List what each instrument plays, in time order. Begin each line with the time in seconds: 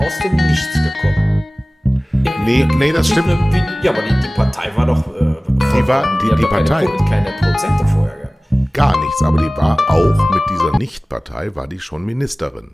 0.02 clean electric guitar D#4
0.20 clean electric guitar G#4, muted fingered electric bass stroke
0.33 fingered electric bass D#2
0.39 clean electric guitar F#4
0.56 clean electric guitar D#4
0.61 muted fingered electric bass stroke
0.75 fingered electric bass D#2, clean electric guitar F#4
0.95 clean electric guitar D#4
1.03 fingered electric bass G1
1.17 fingered electric bass G#1
1.58 muted fingered electric bass stroke
1.86 fingered electric bass C2
2.13 fingered electric bass C2
2.27 clean electric guitar G#4
2.42 muted fingered electric bass stroke
2.55 fingered electric bass D#2
2.70 clean electric guitar C5
2.84 muted fingered electric bass stroke
2.99 fingered electric bass D#2
3.11 clean electric guitar G#4
3.27 fingered electric bass G1
3.40 fingered electric bass G#1
3.53 clean electric guitar F#4
3.68 clean electric guitar D4
3.83 muted fingered electric bass stroke
3.95 clean electric guitar D#4
4.09 fingered electric bass C2, clean electric guitar F#4
4.24 clean electric guitar G#4
4.38 fingered electric bass C2
4.65 muted fingered electric bass stroke
4.78 fingered electric bass D#2
5.06 muted fingered electric bass stroke
5.21 fingered electric bass D#2
5.48 fingered electric bass C2
5.61 fingered electric bass C#2, clean electric guitar B4
6.03 clean electric guitar D5, muted fingered electric bass stroke
6.31 fingered electric bass D#2
6.43 clean electric guitar C#5
6.59 fingered electric bass D#2
6.87 clean electric guitar B4, muted fingered electric bass stroke
6.99 fingered electric bass G#1, clean electric guitar G#4
7.27 clean electric guitar D#4, muted fingered electric bass stroke
7.41 fingered electric bass G#1, clean electric guitar F4
7.55 clean electric guitar G#4
7.69 fingered electric bass G1
7.82 fingered electric bass G#1
8.24 muted fingered electric bass stroke
8.52 fingered electric bass C2
8.80 fingered electric bass C2
8.94 clean electric guitar C5
9.08 muted fingered electric bass stroke
9.21 fingered electric bass D#2
9.38 clean electric guitar D#5
9.48 muted fingered electric bass stroke
9.62 fingered electric bass D#2
9.78 clean electric guitar D5
9.90 fingered electric bass G1
10.03 fingered electric bass G#1
10.19 clean electric guitar C5
10.32 clean electric guitar D5
10.46 muted fingered electric bass stroke
10.60 clean electric guitar C5
10.74 fingered electric bass C2, clean electric guitar G#4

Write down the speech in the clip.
aus dem Nichts gekommen. Im, nee, im nee das stimmt. Eine, wie, ja, aber die, die Partei war doch. Äh, die war, die, die, die Partei. Keine, keine, Prozente vorher gehabt. Gar nichts, aber die war ja. auch mit dieser Nichtpartei, war die schon Ministerin.